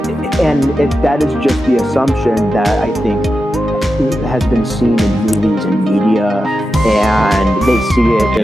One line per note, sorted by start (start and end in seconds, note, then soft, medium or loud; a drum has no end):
0.00 0.24 D#2 loud
0.00 2.04 G3 medium
0.00 0.12 A#3 medium
0.00 2.05 C4 medium
0.00 2.04 D#4 medium
0.00 2.04 G4 medium
0.04 closed hi-hat medium
0.18 0.60 A#3 medium
0.18 0.60 D#4 medium
0.18 0.27 D#4 medium
0.18 0.60 G4 loud
0.33 0.54 D#2 medium
0.33 0.41 D#5 medium
0.33 kick loud
0.33 snare loud
0.33 closed hi-hat medium
0.48 0.56 A#3 medium
0.62 0.93 D2 medium
0.62 0.71 D#4 medium
0.62 closed hi-hat medium
0.77 1.08 A#3 medium
0.77 1.08 D#4 medium
0.77 1.08 G4 medium
0.77 0.85 D#5 medium
0.91 1.00 A#3 medium
0.91 kick loud
0.91 closed hi-hat medium
1.06 1.14 D#4 medium
1.20 1.41 D#2 loud
1.20 1.51 A#3 medium
1.20 1.51 D#4 medium
1.20 1.51 G4 loud
1.20 1.29 D#5 medium
1.20 closed hi-hat medium
1.35 1.43 A#3 medium
1.49 1.70 D#2 loud
1.49 1.58 D#4 medium
1.49 kick loud
1.49 snare loud
1.49 closed hi-hat medium
1.64 1.95 A#3 medium
1.64 1.95 D#4 medium
1.64 1.95 G4 medium
1.64 1.72 D#5 medium
1.79 1.99 G1 medium
1.79 1.87 A#3 medium
1.79 1.92 A#4 medium
1.79 closed hi-hat medium
1.93 2.01 D#4 medium
2.08 2.28 G#1 loud
2.08 6.70 C3 medium
2.08 6.70 D#3 medium
2.08 6.70 G#3 medium
2.08 2.16 C4 loud
2.08 2.39 C4 medium
2.08 6.70 D#4 medium
2.08 2.39 D#4 medium
2.08 2.39 G#4 medium
2.08 2.68 G#4 medium
2.08 kick loud
2.08 closed hi-hat medium
2.22 2.31 D#4 medium
2.37 2.57 G#1 loud
2.37 2.45 D#5 medium
2.37 closed hi-hat medium
2.51 2.60 C4 medium
2.51 2.93 C4 medium
2.51 2.93 D#4 medium
2.51 2.93 G#4 medium
2.66 2.87 G#1 loud
2.66 2.74 D#4 medium
2.66 2.97 A#4 loud
2.66 kick loud
2.66 snare loud
2.66 closed hi-hat medium
2.81 2.89 D#5 medium
2.95 3.26 G1 medium
2.95 3.03 C4 medium
2.95 3.24 G#4 medium
2.95 closed hi-hat medium
3.10 3.41 C4 medium
3.10 3.41 D#4 medium
3.10 3.18 D#4 medium
3.10 3.41 G#4 medium
3.24 3.55 G#4 loud
3.24 3.33 D#5 loud
3.24 kick loud
3.24 closed hi-hat medium
3.53 3.74 G#1 loud
3.53 3.84 C4 medium
3.53 3.85 D#4 medium
3.53 3.62 D#4 medium
3.53 3.84 G#4 medium
3.53 4.12 C5 loud
3.53 closed hi-hat medium
3.68 3.76 D#5 medium
3.83 4.03 G#1 loud
3.83 3.91 C4 medium
3.83 kick loud
3.83 snare loud
3.83 closed hi-hat medium
3.97 4.28 C4 medium
3.97 4.28 D#4 medium
3.97 4.28 G#4 medium
4.12 4.32 G1 medium
4.12 4.20 D#5 medium
4.12 closed hi-hat medium
4.26 4.35 C4 medium
4.41 4.61 G#1 loud
4.41 4.72 C4 medium
4.41 4.72 D#4 medium
4.41 4.49 D#4 loud
4.41 4.72 G#4 loud
4.41 kick loud
4.41 closed hi-hat medium
4.56 4.64 D#5 medium
4.70 4.90 G#1 loud
4.70 4.78 C4 medium
4.70 closed hi-hat medium
4.84 5.26 C4 medium
4.84 5.26 D#4 medium
4.84 4.93 D#4 medium
4.84 5.26 G#4 loud
4.99 5.20 G#1 medium
4.99 5.07 D#5 medium
4.99 kick loud
4.99 snare loud
4.99 closed hi-hat medium
5.14 5.22 C4 medium
5.28 5.49 G1 medium
5.28 5.36 D#4 medium
5.28 closed hi-hat medium
5.43 5.74 C4 medium
5.43 5.74 D#4 medium
5.43 5.74 A#4 loud
5.43 5.51 D#5 medium
5.57 5.66 C4 medium
5.72 5.80 D#4 medium
5.86 6.18 C4 medium
5.86 6.18 D#4 medium
5.86 6.18 G#4 loud
5.86 5.95 D#5 medium
6.01 6.09 C4 medium
6.16 6.24 D#4 medium
6.30 6.61 C4 loud
6.30 6.61 D#4 medium
6.30 6.61 G#4 loud
6.30 6.38 D#5 medium
6.45 6.53 C4 medium
6.45 6.58 A#5 medium
6.59 6.67 D#4 medium
6.74 6.94 C2 loud
6.74 8.37 C3 medium
6.74 6.82 D#3 loud
6.74 8.37 D#3 medium
6.74 8.37 G3 medium
6.74 7.05 C4 medium
6.74 8.37 D#4 medium
6.74 7.05 D#4 medium
6.74 7.05 G4 medium
6.74 7.05 C5 medium
6.74 7.57 C6 loud
6.74 kick loud
6.74 closed hi-hat medium
6.74 crash loud
6.88 6.97 G3 medium
7.03 7.23 C2 loud
7.03 7.11 D#5 medium
7.03 closed hi-hat medium
7.18 7.26 D#3 medium
7.18 7.90 C4 medium
7.18 7.90 D#4 medium
7.18 7.90 G4 medium
7.18 7.90 C5 medium
7.32 7.53 C2 loud
7.32 7.40 G3 medium
7.32 kick loud
7.32 snare loud
7.32 closed hi-hat medium
7.47 7.55 D#5 medium
7.61 7.82 C2 loud
7.61 7.69 D#3 medium
7.61 7.92 D6 medium
7.61 open hi-hat medium
7.76 7.84 G3 medium
7.90 8.11 C2 loud
7.90 8.19 C6 loud
7.90 kick loud
7.90 closed hi-hat medium
8.05 8.13 D#3 medium
8.19 8.37 C2 loud
8.19 8.28 G3 medium
8.19 8.37 C4 medium
8.19 8.37 D#4 medium
8.19 8.37 G4 medium
8.19 8.37 D#5 medium
8.19 8.37 C6 loud
8.19 closed hi-hat medium
8.34 8.37 D#5 medium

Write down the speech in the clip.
and it, that is just the assumption that I think has been seen in movies and media and they see it yeah.